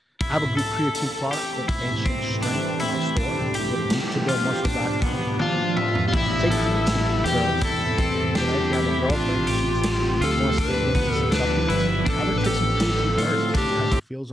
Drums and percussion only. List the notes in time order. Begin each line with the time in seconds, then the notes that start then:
0.20 kick, closed hi-hat
0.58 closed hi-hat
0.95 closed hi-hat
1.33 closed hi-hat
1.69 kick, closed hi-hat
2.06 kick, closed hi-hat
2.42 closed hi-hat
2.79 closed hi-hat
3.16 kick, closed hi-hat
3.54 closed hi-hat
3.90 snare, closed hi-hat
4.28 closed hi-hat
4.65 kick, closed hi-hat
5.02 kick, closed hi-hat
5.39 high tom
5.77 mid tom
5.95 floor tom
6.14 kick, crash
6.51 closed hi-hat
6.87 snare, closed hi-hat
7.25 closed hi-hat
7.61 kick, closed hi-hat
7.98 kick, closed hi-hat
8.35 snare, closed hi-hat
8.73 closed hi-hat
9.10 kick, closed hi-hat
9.47 closed hi-hat
9.83 snare, closed hi-hat
10.22 closed hi-hat
10.58 kick, closed hi-hat
10.95 kick, closed hi-hat
11.32 snare, closed hi-hat
11.69 closed hi-hat
12.06 kick, closed hi-hat
12.44 closed hi-hat
12.80 snare, closed hi-hat
13.18 closed hi-hat
13.54 kick, closed hi-hat
13.91 kick, closed hi-hat